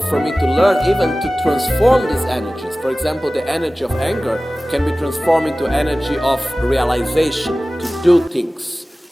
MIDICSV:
0, 0, Header, 1, 5, 480
1, 0, Start_track
1, 0, Key_signature, 1, "minor"
1, 0, Tempo, 444444
1, 380, Time_signature, 2, 2, 24, 8
1, 8937, End_track
2, 0, Start_track
2, 0, Title_t, "Accordion"
2, 0, Program_c, 0, 21
2, 0, Note_on_c, 0, 75, 65
2, 125, Note_off_c, 0, 75, 0
2, 145, Note_on_c, 0, 76, 71
2, 249, Note_off_c, 0, 76, 0
2, 265, Note_on_c, 0, 76, 84
2, 386, Note_off_c, 0, 76, 0
2, 387, Note_on_c, 0, 78, 77
2, 843, Note_off_c, 0, 78, 0
2, 859, Note_on_c, 0, 78, 82
2, 1101, Note_on_c, 0, 79, 93
2, 1103, Note_off_c, 0, 78, 0
2, 1334, Note_on_c, 0, 78, 84
2, 1344, Note_off_c, 0, 79, 0
2, 1546, Note_off_c, 0, 78, 0
2, 1563, Note_on_c, 0, 78, 77
2, 1806, Note_on_c, 0, 76, 67
2, 1814, Note_off_c, 0, 78, 0
2, 2031, Note_off_c, 0, 76, 0
2, 2051, Note_on_c, 0, 71, 71
2, 2162, Note_off_c, 0, 71, 0
2, 2180, Note_on_c, 0, 69, 93
2, 2509, Note_off_c, 0, 69, 0
2, 2524, Note_on_c, 0, 67, 61
2, 2807, Note_off_c, 0, 67, 0
2, 2810, Note_on_c, 0, 69, 58
2, 3008, Note_on_c, 0, 71, 77
2, 3018, Note_off_c, 0, 69, 0
2, 3127, Note_on_c, 0, 72, 80
2, 3131, Note_off_c, 0, 71, 0
2, 3246, Note_on_c, 0, 71, 66
2, 3251, Note_off_c, 0, 72, 0
2, 3286, Note_off_c, 0, 71, 0
2, 3286, Note_on_c, 0, 72, 56
2, 3316, Note_on_c, 0, 71, 69
2, 3324, Note_off_c, 0, 72, 0
2, 3381, Note_off_c, 0, 71, 0
2, 3397, Note_on_c, 0, 71, 63
2, 3703, Note_off_c, 0, 71, 0
2, 3726, Note_on_c, 0, 71, 65
2, 3950, Note_off_c, 0, 71, 0
2, 4203, Note_on_c, 0, 72, 65
2, 4522, Note_on_c, 0, 71, 49
2, 4546, Note_off_c, 0, 72, 0
2, 4557, Note_on_c, 0, 69, 52
2, 4560, Note_off_c, 0, 71, 0
2, 4661, Note_on_c, 0, 71, 75
2, 4674, Note_off_c, 0, 69, 0
2, 4918, Note_on_c, 0, 72, 69
2, 4923, Note_off_c, 0, 71, 0
2, 4989, Note_off_c, 0, 72, 0
2, 5006, Note_on_c, 0, 72, 52
2, 5043, Note_off_c, 0, 72, 0
2, 5043, Note_on_c, 0, 71, 72
2, 5158, Note_off_c, 0, 71, 0
2, 5161, Note_on_c, 0, 69, 65
2, 5508, Note_off_c, 0, 69, 0
2, 5524, Note_on_c, 0, 69, 63
2, 5627, Note_on_c, 0, 76, 66
2, 5652, Note_off_c, 0, 69, 0
2, 5994, Note_on_c, 0, 71, 76
2, 6012, Note_off_c, 0, 76, 0
2, 6339, Note_off_c, 0, 71, 0
2, 6369, Note_on_c, 0, 69, 69
2, 6595, Note_off_c, 0, 69, 0
2, 6602, Note_on_c, 0, 75, 71
2, 6953, Note_on_c, 0, 71, 86
2, 6980, Note_off_c, 0, 75, 0
2, 7300, Note_off_c, 0, 71, 0
2, 7316, Note_on_c, 0, 69, 61
2, 7438, Note_off_c, 0, 69, 0
2, 7443, Note_on_c, 0, 71, 58
2, 7559, Note_on_c, 0, 72, 66
2, 7562, Note_off_c, 0, 71, 0
2, 7804, Note_on_c, 0, 71, 71
2, 7817, Note_off_c, 0, 72, 0
2, 8037, Note_on_c, 0, 67, 60
2, 8060, Note_off_c, 0, 71, 0
2, 8157, Note_on_c, 0, 69, 59
2, 8166, Note_off_c, 0, 67, 0
2, 8183, Note_on_c, 0, 67, 59
2, 8200, Note_off_c, 0, 69, 0
2, 8226, Note_off_c, 0, 67, 0
2, 8230, Note_on_c, 0, 69, 64
2, 8297, Note_off_c, 0, 69, 0
2, 8297, Note_on_c, 0, 71, 67
2, 8416, Note_on_c, 0, 69, 54
2, 8423, Note_off_c, 0, 71, 0
2, 8542, Note_off_c, 0, 69, 0
2, 8545, Note_on_c, 0, 67, 62
2, 8662, Note_on_c, 0, 66, 69
2, 8667, Note_off_c, 0, 67, 0
2, 8766, Note_on_c, 0, 64, 62
2, 8786, Note_off_c, 0, 66, 0
2, 8937, Note_off_c, 0, 64, 0
2, 8937, End_track
3, 0, Start_track
3, 0, Title_t, "Clarinet"
3, 0, Program_c, 1, 71
3, 0, Note_on_c, 1, 75, 69
3, 136, Note_off_c, 1, 75, 0
3, 169, Note_on_c, 1, 76, 78
3, 212, Note_on_c, 1, 78, 72
3, 229, Note_off_c, 1, 76, 0
3, 314, Note_on_c, 1, 76, 82
3, 330, Note_off_c, 1, 78, 0
3, 411, Note_on_c, 1, 78, 106
3, 427, Note_off_c, 1, 76, 0
3, 1116, Note_on_c, 1, 79, 97
3, 1132, Note_off_c, 1, 78, 0
3, 1361, Note_on_c, 1, 78, 95
3, 1377, Note_off_c, 1, 79, 0
3, 1825, Note_off_c, 1, 78, 0
3, 1835, Note_on_c, 1, 72, 113
3, 2046, Note_off_c, 1, 72, 0
3, 2072, Note_on_c, 1, 71, 105
3, 2210, Note_on_c, 1, 69, 106
3, 2226, Note_off_c, 1, 71, 0
3, 2261, Note_on_c, 1, 71, 87
3, 2277, Note_off_c, 1, 69, 0
3, 2357, Note_on_c, 1, 69, 80
3, 2373, Note_off_c, 1, 71, 0
3, 2572, Note_on_c, 1, 67, 71
3, 2588, Note_off_c, 1, 69, 0
3, 2687, Note_on_c, 1, 69, 76
3, 2703, Note_off_c, 1, 67, 0
3, 2743, Note_on_c, 1, 67, 71
3, 2759, Note_off_c, 1, 69, 0
3, 2832, Note_on_c, 1, 69, 79
3, 2848, Note_off_c, 1, 67, 0
3, 3052, Note_on_c, 1, 71, 59
3, 3068, Note_off_c, 1, 69, 0
3, 3160, Note_on_c, 1, 72, 84
3, 3176, Note_off_c, 1, 71, 0
3, 3275, Note_on_c, 1, 71, 62
3, 3292, Note_off_c, 1, 72, 0
3, 3314, Note_on_c, 1, 72, 59
3, 3331, Note_off_c, 1, 71, 0
3, 3423, Note_on_c, 1, 71, 87
3, 3439, Note_off_c, 1, 72, 0
3, 3979, Note_off_c, 1, 71, 0
3, 4211, Note_on_c, 1, 72, 84
3, 4448, Note_on_c, 1, 71, 79
3, 4464, Note_off_c, 1, 72, 0
3, 4559, Note_on_c, 1, 69, 75
3, 4575, Note_off_c, 1, 71, 0
3, 4675, Note_on_c, 1, 71, 80
3, 4691, Note_off_c, 1, 69, 0
3, 4932, Note_on_c, 1, 72, 70
3, 4949, Note_off_c, 1, 71, 0
3, 5041, Note_on_c, 1, 71, 74
3, 5057, Note_off_c, 1, 72, 0
3, 5152, Note_off_c, 1, 71, 0
3, 5159, Note_on_c, 1, 69, 85
3, 5417, Note_on_c, 1, 67, 74
3, 5433, Note_off_c, 1, 69, 0
3, 5544, Note_on_c, 1, 69, 69
3, 5560, Note_off_c, 1, 67, 0
3, 5652, Note_on_c, 1, 76, 78
3, 5668, Note_off_c, 1, 69, 0
3, 5888, Note_on_c, 1, 72, 65
3, 5904, Note_off_c, 1, 76, 0
3, 6010, Note_off_c, 1, 72, 0
3, 6048, Note_on_c, 1, 71, 76
3, 6398, Note_on_c, 1, 69, 77
3, 6415, Note_off_c, 1, 71, 0
3, 6527, Note_on_c, 1, 71, 86
3, 6543, Note_off_c, 1, 69, 0
3, 6664, Note_on_c, 1, 75, 82
3, 6680, Note_off_c, 1, 71, 0
3, 6875, Note_off_c, 1, 75, 0
3, 6881, Note_on_c, 1, 72, 76
3, 6998, Note_on_c, 1, 71, 93
3, 7014, Note_off_c, 1, 72, 0
3, 7362, Note_on_c, 1, 69, 83
3, 7378, Note_off_c, 1, 71, 0
3, 7477, Note_on_c, 1, 71, 76
3, 7493, Note_off_c, 1, 69, 0
3, 7585, Note_on_c, 1, 72, 77
3, 7601, Note_off_c, 1, 71, 0
3, 7823, Note_on_c, 1, 71, 63
3, 7839, Note_off_c, 1, 72, 0
3, 7924, Note_off_c, 1, 71, 0
3, 7931, Note_on_c, 1, 69, 77
3, 8047, Note_on_c, 1, 67, 79
3, 8063, Note_off_c, 1, 69, 0
3, 8174, Note_off_c, 1, 67, 0
3, 8185, Note_on_c, 1, 69, 73
3, 8297, Note_on_c, 1, 71, 78
3, 8313, Note_off_c, 1, 69, 0
3, 8418, Note_on_c, 1, 69, 82
3, 8434, Note_off_c, 1, 71, 0
3, 8534, Note_on_c, 1, 67, 73
3, 8550, Note_off_c, 1, 69, 0
3, 8665, Note_on_c, 1, 66, 68
3, 8681, Note_off_c, 1, 67, 0
3, 8784, Note_off_c, 1, 66, 0
3, 8793, Note_on_c, 1, 64, 69
3, 8937, Note_off_c, 1, 64, 0
3, 8937, End_track
4, 0, Start_track
4, 0, Title_t, "Upright piano"
4, 0, Program_c, 2, 0
4, 137, Note_on_c, 2, 63, 57
4, 138, Note_on_c, 2, 59, 62
4, 145, Note_on_c, 2, 66, 80
4, 259, Note_off_c, 2, 59, 0
4, 259, Note_off_c, 2, 63, 0
4, 262, Note_off_c, 2, 66, 0
4, 618, Note_on_c, 2, 59, 67
4, 623, Note_on_c, 2, 64, 61
4, 628, Note_on_c, 2, 67, 79
4, 738, Note_off_c, 2, 59, 0
4, 740, Note_off_c, 2, 64, 0
4, 742, Note_off_c, 2, 67, 0
4, 1094, Note_on_c, 2, 59, 66
4, 1102, Note_on_c, 2, 64, 58
4, 1106, Note_on_c, 2, 67, 68
4, 1214, Note_off_c, 2, 59, 0
4, 1218, Note_off_c, 2, 64, 0
4, 1220, Note_off_c, 2, 67, 0
4, 1571, Note_on_c, 2, 59, 70
4, 1574, Note_on_c, 2, 64, 64
4, 1582, Note_on_c, 2, 67, 80
4, 1691, Note_off_c, 2, 59, 0
4, 1693, Note_off_c, 2, 64, 0
4, 1697, Note_off_c, 2, 67, 0
4, 2052, Note_on_c, 2, 59, 69
4, 2061, Note_on_c, 2, 64, 56
4, 2062, Note_on_c, 2, 67, 76
4, 2171, Note_off_c, 2, 59, 0
4, 2175, Note_off_c, 2, 64, 0
4, 2176, Note_off_c, 2, 67, 0
4, 2284, Note_on_c, 2, 59, 51
4, 2294, Note_on_c, 2, 64, 41
4, 2305, Note_on_c, 2, 67, 54
4, 4167, Note_off_c, 2, 59, 0
4, 4172, Note_off_c, 2, 64, 0
4, 4177, Note_off_c, 2, 67, 0
4, 4199, Note_on_c, 2, 47, 52
4, 4205, Note_on_c, 2, 64, 47
4, 4220, Note_on_c, 2, 67, 64
4, 5618, Note_off_c, 2, 47, 0
4, 5621, Note_off_c, 2, 64, 0
4, 5629, Note_off_c, 2, 67, 0
4, 5645, Note_on_c, 2, 59, 34
4, 5649, Note_on_c, 2, 64, 36
4, 5657, Note_on_c, 2, 67, 42
4, 6096, Note_off_c, 2, 59, 0
4, 6112, Note_on_c, 2, 59, 50
4, 6118, Note_on_c, 2, 63, 45
4, 6127, Note_on_c, 2, 66, 59
4, 6132, Note_off_c, 2, 64, 0
4, 6136, Note_off_c, 2, 67, 0
4, 7538, Note_off_c, 2, 59, 0
4, 7541, Note_off_c, 2, 63, 0
4, 7546, Note_off_c, 2, 66, 0
4, 7569, Note_on_c, 2, 59, 34
4, 7573, Note_on_c, 2, 63, 34
4, 7577, Note_on_c, 2, 66, 37
4, 8028, Note_off_c, 2, 59, 0
4, 8044, Note_on_c, 2, 59, 58
4, 8051, Note_on_c, 2, 64, 50
4, 8057, Note_off_c, 2, 63, 0
4, 8059, Note_off_c, 2, 66, 0
4, 8065, Note_on_c, 2, 67, 61
4, 8937, Note_off_c, 2, 59, 0
4, 8937, Note_off_c, 2, 64, 0
4, 8937, Note_off_c, 2, 67, 0
4, 8937, End_track
5, 0, Start_track
5, 0, Title_t, "Upright bass"
5, 0, Program_c, 3, 32
5, 0, Note_on_c, 3, 42, 92
5, 195, Note_off_c, 3, 42, 0
5, 389, Note_on_c, 3, 40, 78
5, 672, Note_off_c, 3, 40, 0
5, 864, Note_on_c, 3, 35, 82
5, 1148, Note_off_c, 3, 35, 0
5, 1336, Note_on_c, 3, 40, 91
5, 1622, Note_off_c, 3, 40, 0
5, 1811, Note_on_c, 3, 35, 79
5, 2098, Note_off_c, 3, 35, 0
5, 2291, Note_on_c, 3, 40, 57
5, 3229, Note_off_c, 3, 40, 0
5, 3243, Note_on_c, 3, 40, 54
5, 4187, Note_off_c, 3, 40, 0
5, 4206, Note_on_c, 3, 40, 62
5, 5150, Note_off_c, 3, 40, 0
5, 5163, Note_on_c, 3, 40, 73
5, 6110, Note_off_c, 3, 40, 0
5, 6131, Note_on_c, 3, 35, 64
5, 7076, Note_off_c, 3, 35, 0
5, 7095, Note_on_c, 3, 35, 64
5, 8039, Note_off_c, 3, 35, 0
5, 8053, Note_on_c, 3, 40, 68
5, 8937, Note_off_c, 3, 40, 0
5, 8937, End_track
0, 0, End_of_file